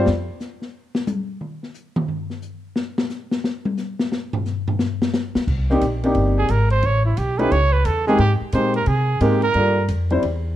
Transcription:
0.06 upright bass F2, snare
0.40 snare, hi-hat pedal
0.62 snare
0.95 snare
1.07 hi-hat pedal, high tom
1.41 mid tom
1.63 snare
1.74 hi-hat pedal
1.96 mid tom
2.08 floor tom
2.30 snare
2.42 hi-hat pedal
2.76 snare
2.98 snare
3.09 snare, hi-hat pedal
3.31 snare
3.44 snare
3.65 high tom
3.77 snare, hi-hat pedal
3.99 snare
4.12 snare
4.33 floor tom
4.46 snare, hi-hat pedal
4.68 floor tom
4.79 snare
5.02 snare
5.13 snare, hi-hat pedal
5.35 muted upright bass stroke, snare
5.47 upright bass C2, kick, crash
5.70 grand piano A#3 C4 D4 D#4 G4, snare
5.81 upright bass A#1, kick, hi-hat pedal, ride
6.03 grand piano A#3 C4 D4 D#4 G4, ride
6.15 upright bass G1, kick, ride
6.38 trumpet G#4
6.48 upright bass G#1, trumpet A#4, kick, hi-hat pedal, ride
6.70 trumpet C5, ride
6.82 upright bass A1, trumpet C#5, kick, ride
7.05 trumpet E4
7.17 upright bass B1, trumpet G4, kick, hi-hat pedal, ride
7.38 grand piano A3 C#4 D#4 E4 G4, trumpet B4, ride
7.51 upright bass C#2, trumpet C#5, kick, ride
7.73 trumpet B4
7.85 upright bass E2, trumpet A4, kick, hi-hat pedal, ride
8.07 grand piano G#3 A#3 C4 D#4 G4, trumpet G#4, snare
8.18 upright bass G#2, trumpet G4, ride
8.41 muted upright bass stroke
8.52 upright bass A#2, grand piano G#3 A#3 C4 D#4 G4, trumpet C5, kick, hi-hat pedal, ride
8.74 trumpet A#4, ride
8.86 upright bass C3, trumpet G#4, kick, ride
9.21 upright bass G#2, grand piano G#3 A#3 C4 D#4 A#4, trumpet G4, kick, hi-hat pedal, ride
9.42 trumpet A#4, ride
9.54 upright bass G2, grand piano G3 A#3 D4 F4 A4, kick, ride
9.88 upright bass F2, kick, hi-hat pedal, ride
10.10 grand piano G3 C4 D4 E4 C5, ride
10.22 upright bass E2, kick, ride

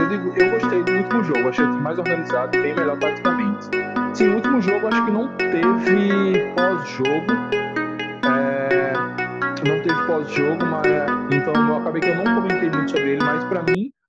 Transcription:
Already playing: double bass B1, synth pluck C#4
0.40 synth pluck F#4
0.63 synth pluck B3
0.87 synth pluck F#4
1.11 synth pluck B3
1.35 synth pluck F#4
1.58 double bass B1, synth pluck B3
2.06 synth pluck F#4
2.30 synth pluck B3
2.53 synth pluck F#4
2.77 synth pluck C#4
3.01 synth pluck G#4
3.25 double bass G#1, synth pluck B3
3.73 synth pluck F#4
3.96 synth pluck B3
4.20 synth pluck F#4
4.44 synth pluck B3
4.68 synth pluck F#4
4.91 double bass F#1, synth pluck A#3
5.39 synth pluck F#4
5.63 synth pluck A#3
5.87 synth pluck F#4
6.10 synth pluck C#4
6.34 synth pluck G#4
6.58 double bass E1, synth pluck B3
7.05 synth pluck G#4
7.29 synth pluck B3
7.52 synth pluck G#4
7.76 synth pluck D#4
7.99 synth pluck G#4
8.23 double bass B1, synth pluck B3
8.71 synth pluck F#4
8.95 synth pluck B3
9.18 synth pluck F#4
9.42 synth pluck C#4
9.66 synth pluck G#4
9.89 double bass G#1, synth pluck B3
10.36 synth pluck F#4
10.60 synth pluck B3
10.84 synth pluck F#4
11.08 synth pluck B3
11.32 synth pluck F#4
11.54 double bass F#1, synth pluck A#3
12.02 synth pluck F#4
12.26 synth pluck A#3
12.50 synth pluck F#4
12.73 synth pluck C#4
12.96 synth pluck G#4
13.20 double bass B1, synth pluck B3
13.68 synth pluck F#4

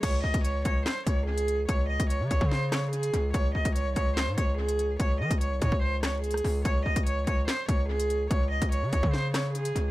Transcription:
0.03 808-style bass C#2, cello C#5, kick, closed hi-hat, crash
0.24 808-style bass C#2, cello D#5
0.34 808-style bass C#2, kick, closed hi-hat
0.44 cello C#5, closed hi-hat
0.65 808-style bass C#2, cello C#5, kick, closed hi-hat
0.86 cello C5, snare, clap
1.07 808-style bass C#2, cello C#5, kick, closed hi-hat
1.27 cello G#4
1.38 closed hi-hat
1.48 closed hi-hat
1.68 808-style bass C#2, cello C#5, kick, closed hi-hat
1.89 cello D#5
2.00 808-style bass C#2, kick, closed hi-hat
2.10 cello C#5, closed hi-hat
2.20 808-style bass C#3
2.30 808-style bass C2, cello C#5, kick, closed hi-hat
2.41 808-style bass C#3, kick
2.51 cello C5, snare
2.72 cello C#5, cross-stick, snare, clap, closed hi-hat
2.92 cello G#4, closed hi-hat
3.03 closed hi-hat
3.13 808-style bass C#2, closed hi-hat
3.33 808-style bass C#2, cello C#5, kick, closed hi-hat
3.55 808-style bass C#2, cello D#5
3.65 808-style bass C#2, kick, closed hi-hat
3.75 cello C#5, closed hi-hat
3.86 808-style bass C2
3.96 808-style bass C#2, cello C#5, kick, closed hi-hat
4.17 cello C5, snare, clap
4.27 808-style bass G#2
4.38 808-style bass C#2, cello C#5, kick, closed hi-hat
4.59 cello G#4
4.69 closed hi-hat
4.79 closed hi-hat
5.00 808-style bass C#2, cello C#5, kick, closed hi-hat
5.20 808-style bass E3, cello D#5
5.31 808-style bass C#2, kick, closed hi-hat
5.41 cello C#5, closed hi-hat
5.51 808-style bass C2
5.62 808-style bass G#2, cello C#5, kick, closed hi-hat
5.72 808-style bass C#2, kick
5.83 cello C5
6.03 cello C#5, cross-stick, snare, clap, closed hi-hat
6.23 cello G#4, closed hi-hat
6.31 cross-stick, closed hi-hat
6.37 closed hi-hat
6.44 808-style bass C#2, open hi-hat
6.65 808-style bass C#2, cello C#5, kick, closed hi-hat
6.86 808-style bass C#2, cello D#5
6.96 808-style bass C#2, kick, closed hi-hat
7.06 cello C#5, closed hi-hat
7.27 808-style bass C#2, cello C#5, kick, closed hi-hat
7.48 cello C5, snare, clap
7.69 808-style bass C#2, cello C#5, kick, closed hi-hat
7.89 cello G#4
8.00 closed hi-hat
8.10 closed hi-hat
8.30 808-style bass C#2, cello C#5, kick, closed hi-hat
8.51 cello D#5
8.62 808-style bass C#2, kick, closed hi-hat
8.72 cello C#5, closed hi-hat
8.82 808-style bass C#3
8.92 808-style bass C2, cello C#5, kick, closed hi-hat
9.03 808-style bass C#3, kick
9.13 cello C5, snare
9.34 cello C#5, cross-stick, snare, clap, closed hi-hat
9.54 cello G#4, closed hi-hat
9.65 closed hi-hat
9.76 808-style bass C#2, closed hi-hat

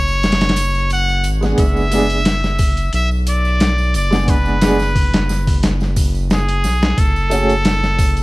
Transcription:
Already playing: analog synth bass F#1, muted trumpet C#5
0.08 tambourine
0.23 snare, closed hi-hat, tambourine
0.32 snare, closed hi-hat
0.41 snare, closed hi-hat, tambourine
0.49 snare, closed hi-hat
0.56 closed hi-hat, tambourine
0.75 tambourine
0.90 muted trumpet F#5, closed hi-hat, tambourine
1.09 tambourine
1.24 analog synth bass G#1, closed hi-hat, tambourine
1.41 felt piano G#3 B3 D4, snare, tambourine
1.46 felt piano G#4
1.58 analog synth bass F#1, muted trumpet E5, kick, closed hi-hat, tambourine
1.77 tambourine
1.91 felt piano G#3 B3 D4, closed hi-hat, tambourine
1.95 felt piano G#4
2.10 closed hi-hat, tambourine
2.25 snare, closed hi-hat, tambourine
2.44 snare, tambourine
2.59 kick, open hi-hat, tambourine
2.77 closed hi-hat, tambourine
2.93 analog synth bass B1, muted trumpet E5, closed hi-hat, tambourine
3.11 tambourine
3.27 muted trumpet D5, closed hi-hat, tambourine
3.45 tambourine
3.60 snare, closed hi-hat, tambourine
3.78 tambourine
3.94 analog synth bass F#1, muted trumpet D5, closed hi-hat, tambourine
4.11 felt piano G#3 B3 D4, snare, tambourine
4.16 felt piano G#4
4.28 muted trumpet B4, kick, closed hi-hat, tambourine
4.45 tambourine
4.61 felt piano G#3 B3 D4, snare, closed hi-hat, tambourine
4.66 felt piano G#4
4.79 snare, tambourine
4.95 kick, open hi-hat, tambourine
5.14 snare, closed hi-hat, tambourine
5.29 snare, tambourine
5.47 kick, open hi-hat, tambourine
5.63 snare, closed hi-hat, tambourine
5.80 snare, tambourine
5.96 kick, open hi-hat, tambourine
6.15 tambourine
6.30 muted trumpet G#4, snare, tambourine
6.49 closed hi-hat, tambourine
6.64 analog synth bass B1, snare, tambourine
6.82 snare, tambourine
6.98 analog synth bass F#1, muted trumpet A4, kick, closed hi-hat, tambourine
7.16 tambourine
7.30 felt piano A3 C#4 F#4, closed hi-hat, tambourine
7.35 felt piano G#4
7.50 closed hi-hat, tambourine
7.65 snare, closed hi-hat, tambourine
7.83 snare, tambourine
7.99 kick, open hi-hat, tambourine
8.17 closed hi-hat, tambourine

